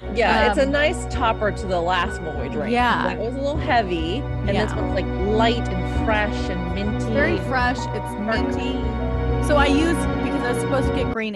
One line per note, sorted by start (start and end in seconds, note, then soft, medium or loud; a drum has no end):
0.00 3.51 B1 soft
0.00 3.51 B1 medium
0.00 0.16 F#2 soft
0.00 0.12 B2 soft
0.00 3.52 B2 medium
0.00 0.16 F#3 soft
0.00 0.15 A#3 soft
0.00 0.15 C#4 soft
0.00 3.52 C#4 soft
0.00 3.52 A#4 soft
0.00 3.55 A#4 soft
0.00 3.55 C#5 soft
0.00 3.51 F#5 soft
0.00 3.57 C#6 soft
0.00 1.12 A#6 soft
0.24 0.42 B3 soft
0.38 taiko medium
0.54 0.72 B2 medium
0.84 1.02 B2 soft
1.13 1.36 F#2 medium
1.13 1.32 B2 medium
1.13 1.36 F#3 medium
1.13 1.35 A#3 soft
1.13 1.35 C#4 medium
1.13 taiko medium
1.44 1.62 B2 soft
1.59 taiko medium
1.74 1.93 B3 soft
2.05 2.23 B2 medium
2.05 3.82 G4 soft
2.05 3.83 F#6 soft
2.05 taiko medium
2.35 2.56 F#2 medium
2.35 2.54 B2 medium
2.35 2.57 A#3 medium
2.35 2.57 C#4 medium
2.35 taiko medium
2.65 2.83 B3 soft
2.80 taiko medium
2.95 3.13 B2 medium
3.24 3.43 B2 medium
3.54 8.34 B1 medium
3.54 8.35 B1 medium
3.54 3.76 F#2 medium
3.54 3.73 B2 medium
3.54 4.42 B2 medium
3.54 8.35 B2 medium
3.54 3.76 D3 medium
3.54 3.76 B3 medium
3.54 3.76 D4 medium
3.54 8.35 D4 medium
3.54 8.39 B4 soft
3.54 8.35 B4 medium
3.54 8.39 D5 soft
3.54 8.34 F#5 medium
3.54 8.35 F#5 soft
3.54 taiko medium
3.70 taiko low soft
3.85 4.04 B2 medium
4.00 taiko medium
4.15 4.34 B3 medium
4.30 taiko low soft
4.45 4.63 B2 medium
4.45 taiko medium
4.75 4.97 F#2 medium
4.75 4.94 B2 medium
4.75 4.97 F#3 medium
4.75 4.98 B3 medium
4.75 4.98 D4 medium
4.75 taiko medium
4.91 taiko low soft
5.06 5.25 B3 medium
5.21 taiko medium
5.37 5.55 B2 medium
5.67 5.85 B2 medium
5.94 6.16 F#2 medium
5.94 6.15 B2 medium
5.94 6.17 F#3 medium
5.94 6.17 B3 medium
5.94 6.17 D4 medium
5.94 taiko loud
6.11 taiko low soft
6.27 6.45 B2 medium
6.40 taiko medium
6.57 6.75 B3 medium
6.70 taiko low soft
6.85 7.05 B2 loud
6.85 taiko medium
7.16 7.38 F#2 medium
7.16 7.35 B2 medium
7.16 7.37 F#3 medium
7.16 7.38 B3 medium
7.16 7.38 D4 medium
7.16 taiko medium
7.31 taiko low soft
7.46 7.65 B3 medium
7.60 taiko medium
7.76 7.95 B2 loud
7.76 9.57 A#5 medium
8.07 8.26 B2 medium
8.36 11.14 B1 medium
8.36 11.14 B1 loud
8.36 8.59 F#2 medium
8.36 11.14 B2 medium
8.36 8.44 B2 soft
8.36 8.57 B2 medium
8.36 8.58 F#3 medium
8.36 8.59 A#3 medium
8.36 8.58 C#4 medium
8.36 11.14 C#4 loud
8.36 11.14 A#4 medium
8.36 11.14 C#5 medium
8.36 11.14 F#5 medium
8.36 taiko medium
8.45 8.52 B2 soft
8.52 8.59 B2 soft
8.52 taiko low soft
8.60 8.67 B2 soft
8.68 8.75 B2 soft
8.68 8.87 B2 medium
8.76 8.83 B2 soft
8.83 8.89 B2 soft
8.83 taiko medium
8.91 8.97 B2 soft
8.98 9.05 B2 soft
8.98 9.17 B3 medium
8.98 10.81 E5 medium
9.07 9.12 B2 soft
9.14 9.20 B2 soft
9.14 taiko low medium
9.22 9.28 B2 soft
9.28 9.36 B2 soft
9.28 9.48 B2 medium
9.28 taiko medium
9.37 9.43 B2 soft
9.44 9.50 B2 soft
9.52 9.58 B2 soft
9.59 9.82 F#2 medium
9.59 9.78 B2 medium
9.59 9.82 F#3 medium
9.59 9.81 A#3 medium
9.59 9.81 C#4 medium
9.59 taiko medium
9.67 9.73 B2 soft
9.74 9.80 B2 soft
9.74 taiko low soft
9.81 9.87 B2 soft
9.88 9.95 B2 soft
9.88 10.09 B3 medium
9.96 10.02 B2 soft
10.03 10.09 B2 soft
10.03 taiko medium
10.11 10.17 B2 soft
10.18 10.25 B2 medium
10.18 10.40 B2 medium
10.34 10.40 B2 medium
10.41 10.47 B2 medium
10.49 10.56 B2 medium
10.53 10.72 B2 medium
10.53 10.64 B2 medium
10.65 10.72 B2 medium
10.73 10.79 B2 medium
10.80 11.06 F#2 medium
10.80 10.86 B2 medium
10.80 11.06 F#3 medium
10.80 11.06 A#3 medium
10.80 11.06 C#4 medium
10.80 taiko medium
10.85 11.04 B2 medium
10.85 10.95 B2 medium
10.96 11.02 B2 medium
11.00 11.09 B2 medium
11.00 taiko low soft
11.11 11.14 B2 medium